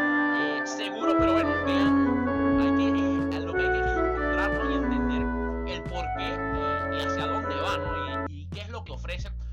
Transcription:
Already playing: bassoon B2, french horn D4, flute D5, oboe D5
0.08 clarinet F5
0.18 clarinet G5
0.29 clarinet F5
0.38 bassoon C3, clarinet G5
0.50 clarinet E5
0.61 clarinet G5
0.71 clarinet E5
0.82 clarinet G5
0.91 clarinet E5
1.00 bassoon G#2, french horn E4, clarinet G#4, oboe E5, flute E5
1.13 clarinet B4
1.23 clarinet G#4
1.33 clarinet B4
1.41 french horn D4, clarinet G#4, flute D5, oboe D5
1.54 clarinet B4
1.62 french horn C#4, clarinet G#4, flute C#5, oboe C#5
1.75 clarinet B4
1.85 clarinet G#4
1.96 clarinet B4
2.04 french horn B3, clarinet G#4, flute B4, oboe B4
2.16 clarinet B4
2.25 bassoon A2, french horn C#4, flute C#5, oboe C#5, clarinet C#5
2.38 clarinet A4
2.49 clarinet C#5
2.59 clarinet A4
2.69 clarinet C#5
2.79 clarinet A4
2.89 clarinet C#5
2.99 clarinet A4
3.10 clarinet C#5
3.19 clarinet A4
3.31 clarinet C#5
3.41 clarinet A4
3.52 bassoon D2, french horn F#4, clarinet A4, flute F#5, oboe F#5
3.95 french horn E4, oboe E5, flute E5
4.17 french horn D4, clarinet A4, oboe D5, flute D5
4.60 french horn C#4, oboe C#5, flute C#5
4.82 bassoon E2, french horn B3, clarinet G#4, flute B4, oboe B4
5.48 clarinet E5
5.94 clarinet F#5
6.15 bassoon A2, french horn C#4, oboe A4, clarinet E5, flute E6
6.35 french horn C#4, oboe A4, flute E6
6.57 french horn C#4, oboe A4, clarinet D5, flute E6
6.78 bassoon A2, french horn C#4, oboe A4, clarinet C#5, flute E6
7.00 french horn C#4, oboe A4, flute E6
7.22 french horn C#4, oboe A4, clarinet E5, flute E6
7.43 bassoon G#2, french horn D4, oboe B4, clarinet C#5, flute E6
7.64 french horn D4, oboe B4, flute E6
7.85 french horn D4, oboe B4, clarinet B4, flute E6
8.06 bassoon A2, french horn C#4, oboe A4, clarinet E5, flute E6

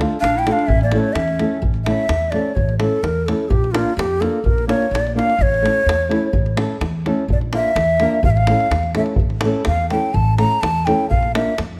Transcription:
0.00 nylon-string guitar A3 D4 F4 A4, davul high
0.20 upright bass A#1, clarinet D4, ney F5, davul high
0.36 clarinet E4, ney G5
0.46 nylon-string guitar A3 D4 F4 A4, davul high
0.52 clarinet D4, ney F5
0.59 davul high
0.67 upright bass A1, clarinet C#4, ney E5, davul low
0.81 clarinet A#3, ney D5, davul high
0.92 nylon-string guitar A3 C#4 E4 A4, davul high
0.98 clarinet A3, ney C#5
1.04 davul high
1.13 upright bass E2, clarinet C#4, ney E5, davul high
1.28 davul high
1.39 nylon-string guitar A3 C#4 E4 A4, davul high
1.62 upright bass A1, davul low
1.74 davul high
1.85 nylon-string guitar A3 C#4 E4, ney E5, davul high
1.89 nylon-string guitar A4
2.09 upright bass E2, davul high
2.31 nylon-string guitar A3 C#4 E4, ney D5, davul high
2.35 nylon-string guitar A4
2.55 upright bass A1, ney C#5, davul low
2.69 davul high
2.79 nylon-string guitar A3 C#4 E4 A4, ney A4, davul high
3.03 upright bass E2, ney A#4, davul high
3.26 nylon-string guitar A3 C#4 E4 A4, ney A4, davul high
3.49 upright bass A#1, ney G4, davul low
3.64 davul high
3.72 nylon-string guitar A#3 D4 F4 A#4, ney F4, davul high
3.97 upright bass F2, ney G4, davul high
4.21 nylon-string guitar A#3 D4 F4 A#4, ney A4, davul high
4.44 upright bass A#1, ney A#4, davul low
4.58 davul high
4.67 nylon-string guitar A#3 D4 F4 A#4, ney C#5, davul high
4.82 davul high
4.91 upright bass A#1, ney D5
4.95 davul high
5.07 davul high
5.15 nylon-string guitar A#3 D4 F4 A#4, ney F5, davul high
5.30 davul high
5.38 upright bass A1, ney C#5, davul low
5.54 davul high
5.62 nylon-string guitar A3 C#4 E4 A4, davul high
5.86 upright bass E2, davul high
6.09 nylon-string guitar A3 C#4 E4 A4, davul high
6.33 upright bass A1, davul low
6.46 davul high
6.57 nylon-string guitar A3 C#4 E4 A4, davul high
6.81 upright bass E2, davul high
7.06 nylon-string guitar A3 C#4 E4 A4, davul high
7.28 upright bass A#1, davul low
7.32 ney D5
7.41 davul high
7.52 nylon-string guitar A#3 D4 F4 A#4, ney E5, davul high
7.76 upright bass E2, davul high
8.00 nylon-string guitar A#3 D4 F4 A#4, davul high
8.23 upright bass A1, ney F5, davul low
8.30 ney E5
8.37 ney F5, davul high
8.47 nylon-string guitar A3 C#4 E4 A4, davul high
8.60 davul high
8.71 upright bass E2, davul high
8.83 davul high
8.95 nylon-string guitar A3 C#4 E4 A4, ney E5, davul high
9.06 davul high
9.16 upright bass A1, davul low
9.30 davul high
9.41 nylon-string guitar A3 C#4, davul high
9.45 nylon-string guitar E4 A4
9.65 upright bass E2, ney F5, davul high
9.90 nylon-string guitar A3 C#4 E4 A4, ney G5, davul high
10.14 upright bass A1, ney A5, davul low
10.38 nylon-string guitar A3 C#4 E4 A4, ney A#5, davul high
10.61 upright bass E2, ney A5, davul high
10.86 nylon-string guitar A3 C#4 E4 A4, ney G5, davul high
11.10 upright bass A#1, ney F5, davul low
11.23 davul high
11.35 nylon-string guitar A#3 D4 F4 A#4, ney E5, davul high
11.58 upright bass F2, davul high

